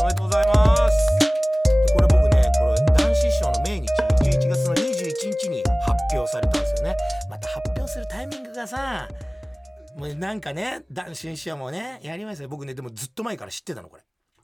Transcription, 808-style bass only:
0, 0, Header, 1, 2, 480
1, 0, Start_track
1, 0, Key_signature, -3, "minor"
1, 0, Tempo, 444444
1, 346, Time_signature, 4, 2, 24, 8
1, 14637, End_track
2, 0, Start_track
2, 0, Title_t, "808-style bass"
2, 0, Program_c, 0, 38
2, 0, Note_on_c, 0, 32, 105
2, 106, Note_on_c, 0, 44, 100
2, 122, Note_off_c, 0, 32, 0
2, 346, Note_on_c, 0, 32, 99
2, 362, Note_off_c, 0, 44, 0
2, 574, Note_off_c, 0, 32, 0
2, 586, Note_on_c, 0, 32, 106
2, 701, Note_off_c, 0, 32, 0
2, 706, Note_on_c, 0, 32, 105
2, 1186, Note_on_c, 0, 44, 97
2, 1202, Note_off_c, 0, 32, 0
2, 1300, Note_off_c, 0, 44, 0
2, 1785, Note_on_c, 0, 32, 110
2, 2131, Note_off_c, 0, 32, 0
2, 2146, Note_on_c, 0, 32, 101
2, 2259, Note_off_c, 0, 32, 0
2, 2266, Note_on_c, 0, 36, 106
2, 2496, Note_off_c, 0, 36, 0
2, 2505, Note_on_c, 0, 36, 104
2, 2986, Note_on_c, 0, 51, 100
2, 3002, Note_off_c, 0, 36, 0
2, 3100, Note_off_c, 0, 51, 0
2, 3106, Note_on_c, 0, 36, 103
2, 4383, Note_off_c, 0, 36, 0
2, 4426, Note_on_c, 0, 36, 99
2, 4541, Note_off_c, 0, 36, 0
2, 4546, Note_on_c, 0, 48, 98
2, 5122, Note_off_c, 0, 48, 0
2, 6106, Note_on_c, 0, 32, 113
2, 6336, Note_off_c, 0, 32, 0
2, 6346, Note_on_c, 0, 32, 103
2, 6692, Note_off_c, 0, 32, 0
2, 6946, Note_on_c, 0, 32, 107
2, 7786, Note_on_c, 0, 44, 99
2, 7802, Note_off_c, 0, 32, 0
2, 8026, Note_on_c, 0, 32, 95
2, 8042, Note_off_c, 0, 44, 0
2, 8254, Note_off_c, 0, 32, 0
2, 8266, Note_on_c, 0, 32, 105
2, 8381, Note_off_c, 0, 32, 0
2, 8385, Note_on_c, 0, 32, 108
2, 8866, Note_on_c, 0, 44, 99
2, 8882, Note_off_c, 0, 32, 0
2, 8980, Note_off_c, 0, 44, 0
2, 9465, Note_on_c, 0, 32, 111
2, 9811, Note_off_c, 0, 32, 0
2, 9827, Note_on_c, 0, 32, 101
2, 9939, Note_off_c, 0, 32, 0
2, 9946, Note_on_c, 0, 36, 114
2, 10176, Note_off_c, 0, 36, 0
2, 10186, Note_on_c, 0, 36, 106
2, 10665, Note_on_c, 0, 51, 98
2, 10681, Note_off_c, 0, 36, 0
2, 10779, Note_off_c, 0, 51, 0
2, 10786, Note_on_c, 0, 36, 104
2, 12063, Note_off_c, 0, 36, 0
2, 12106, Note_on_c, 0, 36, 102
2, 12219, Note_off_c, 0, 36, 0
2, 12225, Note_on_c, 0, 48, 101
2, 12801, Note_off_c, 0, 48, 0
2, 13306, Note_on_c, 0, 36, 115
2, 13651, Note_off_c, 0, 36, 0
2, 13666, Note_on_c, 0, 36, 99
2, 13781, Note_off_c, 0, 36, 0
2, 14637, End_track
0, 0, End_of_file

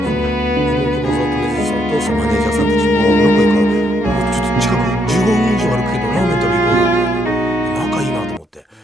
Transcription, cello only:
0, 0, Header, 1, 2, 480
1, 0, Start_track
1, 0, Tempo, 1003344
1, 26, Time_signature, 4, 2, 24, 8
1, 2425, Tempo, 1092896
1, 3385, Tempo, 1181102
1, 3838, End_track
2, 0, Start_track
2, 0, Title_t, "Cello"
2, 0, Program_c, 0, 42
2, 22, Note_on_c, 0, 59, 63
2, 509, Note_off_c, 0, 59, 0
2, 515, Note_on_c, 0, 59, 57
2, 996, Note_on_c, 0, 58, 67
2, 1003, Note_off_c, 0, 59, 0
2, 1236, Note_on_c, 0, 56, 69
2, 1243, Note_off_c, 0, 58, 0
2, 1933, Note_off_c, 0, 56, 0
2, 1936, Note_on_c, 0, 58, 76
2, 2424, Note_on_c, 0, 59, 57
2, 2430, Note_off_c, 0, 58, 0
2, 2910, Note_on_c, 0, 65, 79
2, 2917, Note_off_c, 0, 59, 0
2, 3385, Note_on_c, 0, 63, 53
2, 3392, Note_off_c, 0, 65, 0
2, 3838, Note_off_c, 0, 63, 0
2, 3838, End_track
0, 0, End_of_file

